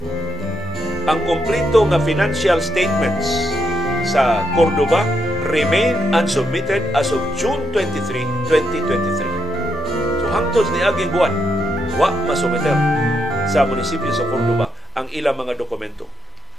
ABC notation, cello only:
X:1
M:3/4
L:1/8
Q:1/4=86
K:F
V:1 name="Cello" clef=bass
F,, G,, F,, E,, D,, D, | E,, F,, G,, E,, F,, C,, | [K:C] F,, G,, A,, F,, G,, G, | C, A,, F,, E,, G,, B,, |
[K:F] F,, G,, F,, E,, D,, F,, | E,, F,, G,, E,, F,, F, | D, B,, G,, F,, A,, B,, |]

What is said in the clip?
Ang kompleto nga financial statements sa Cordoba remain unsubmitted as of June 23, 2023. So hangtod ni aging buwan, wa masumiter sa munisipyo sa Cordoba ang ilang mga dokumento.